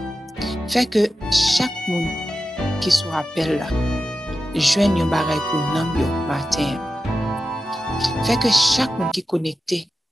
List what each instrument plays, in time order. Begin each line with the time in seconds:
Already playing: violin G5
0.38 upright bass D2, grand piano D2 D3 F#3 A3 F#4, string section A3 D4 F#4
1.20 upright bass A1, grand piano A1 A2 D3 F#3 A3 F#4, string section A3 D4 F#4, violin A5
1.48 violin F#5
1.74 violin F#5
2.03 upright bass D2, grand piano D2 D3 F#3 A3 F#4, string section A3 D4 F#4
2.28 violin E5
2.57 upright bass G1, grand piano G1 G2 D3 G3 B3 G4, string section B3 D4 G4, violin D5
3.39 upright bass D2, grand piano D2 D3 G3 B3 G4, string section B3 D4 G4, violin E5
3.68 upright bass B1, grand piano B1 B2 D#3 A3 B3 F#4, string section B3 D#4 A4, violin D#5
4.26 upright bass F#1, grand piano F#1 F#2 D#3 A3 B3 F#4, string section B3 D#4 A4, bandoneon D#4
4.55 bandoneon G3 B3 E4
4.83 upright bass E2, grand piano E2 E3 G3 B3 G4, string section G3 B3 E4, violin B5
5.12 bandoneon B3 F#4
5.66 upright bass B1, grand piano B1 B2 E3 G3 B3 G4, string section G3 B3 E4, bandoneon G4
5.95 upright bass E2, grand piano E2 E3 G3 B3 G4, string section G3 B3 E4, bandoneon G3 B3 E4, violin A5
6.49 grand piano B1 B2 E3 G3 B3 G4, upright bass B1, string section G3 B3 E4, violin G5
7.04 upright bass A1, grand piano A1 A2 C3 E3 A3 E4, string section A3 C4 E4, bandoneon A3 C4, violin A5
7.08 bandoneon E4
7.62 bandoneon A3 C4 F#4
7.87 upright bass E1, grand piano E1 E2 C3 E3 A3 E4, string section A3 C4 E4
8.15 upright bass A1, grand piano A1 A2 C3 E3 A3 E4, string section A3 C4 E4, bandoneon A3 C4 E4
8.69 upright bass E1, grand piano E1 E2 C3 E3 A3 E4, string section A3 C4 E4, bandoneon D#4
8.98 bandoneon A3 C4 E4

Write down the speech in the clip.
Fait que chaque monde qui se rappelle là, joigne un bagay pour nam yo matin. Fait que chaque monde qui est connecté